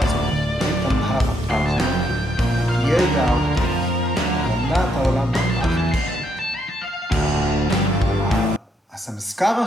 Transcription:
0.00 D1 D2 F4 A4 D5, kick, open hi-hat
0.31 D1 D2
0.61 D1 D2, snare, open hi-hat
0.90 G#1 G#2, kick
1.20 D1 D2, kick, open hi-hat
1.50 D1 D2 C6
1.66 A5
1.79 F1 F2 G5, snare, open hi-hat
2.08 D1 D2
2.37 A#1 A#2 F4 A#4 F5, kick, open hi-hat
2.69 F5
2.84 D5
2.97 D2 D3 A#4, snare, open hi-hat
3.28 kick
3.57 F2 F3, kick, open hi-hat
4.16 D2 D3, snare, open hi-hat
4.46 A#1 A#2
4.75 A#1 A#2 A#4 F5, kick, open hi-hat
5.05 A#1 A#2, kick
5.34 A#1 A#2 C6, snare, open hi-hat
5.50 A5
5.61 E2 E3 G5, kick
5.77 A5
5.91 C6, kick, crash
6.07 A5
6.23 G5
6.39 A5
6.54 C6
6.68 A5
6.82 F5
7.11 D1 D2 F4 A4 D5, kick, crash
7.70 G1 G2, snare, clap, open hi-hat
8.02 kick
8.30 A1 A2, kick, open hi-hat

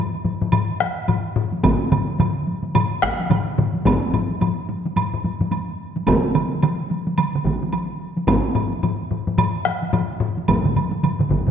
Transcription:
0.25 taiko low-mid, taiko high
0.41 taiko low-mid, taiko high
0.52 taiko low-mid, taiko high, high woodblock
0.80 taiko rim, taiko high
1.08 taiko low-mid, taiko high, high woodblock
1.36 taiko low-mid
1.52 taiko high
1.63 taiko, taiko low-mid, taiko mid, taiko high, high woodblock
1.91 taiko low-mid, taiko mid, taiko high, high woodblock
2.08 taiko high
2.19 taiko low-mid, taiko mid, taiko high, high woodblock
2.47 taiko high
2.64 taiko high
2.75 taiko low-mid, taiko mid, taiko high, high woodblock
3.02 taiko rim, taiko, taiko high
3.19 taiko high
3.30 taiko low-mid, taiko mid, taiko high, high woodblock
3.58 taiko low-mid, taiko mid, taiko high
3.75 taiko high
3.86 taiko, taiko low-mid, taiko high, high woodblock
4.13 taiko low-mid, taiko high, high woodblock
4.30 taiko high
4.41 taiko low-mid, taiko high, high woodblock
4.69 taiko high
4.86 taiko high
4.97 taiko low-mid, taiko high, high woodblock
5.14 taiko low-mid
5.24 taiko low-mid, taiko high
5.41 taiko low-mid, taiko high
5.52 taiko high, high woodblock
5.96 taiko high
6.07 taiko, taiko mid, taiko high, high woodblock
6.35 taiko mid, taiko high, high woodblock
6.52 taiko high
6.63 taiko mid, taiko high, high woodblock
6.90 taiko high
7.07 taiko high
7.18 taiko mid, taiko high, high woodblock
7.35 taiko mid
7.45 taiko, taiko mid, taiko high
7.62 taiko mid, taiko high
7.73 taiko high, high woodblock
8.17 taiko high
8.28 taiko, taiko low-mid, taiko high, high woodblock
8.55 taiko low-mid, taiko high, high woodblock
8.72 taiko high
8.83 taiko low-mid, taiko high, high woodblock
9.11 taiko low-mid, taiko high
9.27 taiko low-mid, taiko high
9.38 taiko low-mid, taiko high, high woodblock
9.65 taiko rim, taiko high
9.82 taiko high
9.93 taiko low-mid, taiko high, high woodblock
10.20 taiko low-mid
10.37 taiko high
10.48 taiko, taiko low-mid, taiko mid, taiko high, high woodblock
10.65 taiko low-mid, taiko mid
10.76 taiko low-mid, taiko mid, taiko high, high woodblock
10.92 taiko high
11.03 taiko low-mid, taiko mid, taiko high, high woodblock
11.19 taiko low-mid, taiko mid
11.30 taiko, taiko low-mid, taiko mid, taiko high
11.47 taiko low-mid, taiko high

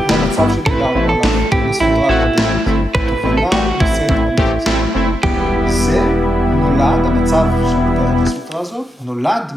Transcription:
Already playing: G4
0.09 E1 G3 B3 E4, snare
0.37 G1 G3 B3 E4
0.66 A1 A3 C4 E4 B4, kick
0.95 A1 A3 C4 E4
1.09 A4
1.23 A1 A3 C4 D4, snare
1.52 A1 A3 C4 E4 G4, kick
1.80 A1 A3 C4 E4
2.09 A1 A3 C4 E4 F#4
2.38 A1 A3 C4 E4, snare
2.66 G1 A3 C4 E4
2.95 A1 A3 C4 E4 B4, kick
3.23 A1 A3 C4 E4
3.37 A4
3.52 A1 A3 C4 F#4 G4, snare
3.80 A1 A3 C4 E4, kick
4.09 A1 A3 C4 E4, kick
4.38 A1 A3 C4 G4, kick
4.66 A1 A3 C4 E4, snare
4.95 F#1 A3 C4 E4
5.23 E1 G3 B3 E4 G4, kick, floor tom

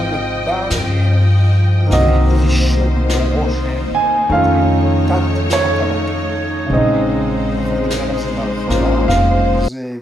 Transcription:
Already playing: G#1 F3 D#4 G4 G#4 D#5 F5 G5
0.70 G2, brush sweep, snare, hi-hat pedal
1.87 D#3 A#3 C4 C5, brush sweep, snare
1.91 C2 D#4 F#4 D#5
3.09 brush sweep, snare, hi-hat pedal
3.91 G#5, muted upright bass stroke
4.29 F2 D#3 A3 C#4 C#5 F5, brush sweep
4.34 F4
5.50 C#5, brush sweep, snare, hi-hat pedal
6.66 A#1 C#3 G#3 C5, brush sweep
6.73 C4 D#5
6.77 D#4
7.90 brush sweep, snare, hi-hat pedal
8.68 A1 A#3 C#4 F4, snare
9.08 F1 F5, brush sweep, snare

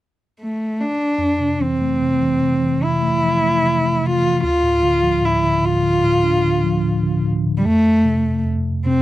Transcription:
0.40 A3
0.81 D4
1.18 F2
1.40 C3
1.60 E3 C4
1.81 A3
2.02 C3
2.21 E3
2.41 C3
2.62 E3
2.81 C3 E4
3.02 A3
3.22 F3
3.42 A3
3.63 C3
4.03 C3 F4
4.22 E3
4.43 D2 F4
4.63 A2
4.83 D3
5.02 F3
5.22 A2 E4
5.43 D3
5.64 A2 F4
5.83 D3
6.02 A2
6.24 D4
6.44 D3
6.63 F3
6.83 A2
7.02 D3
7.23 A2
7.44 D3
7.57 G3
7.64 F2 A3
8.05 C3
8.45 F2
8.85 C3 C4

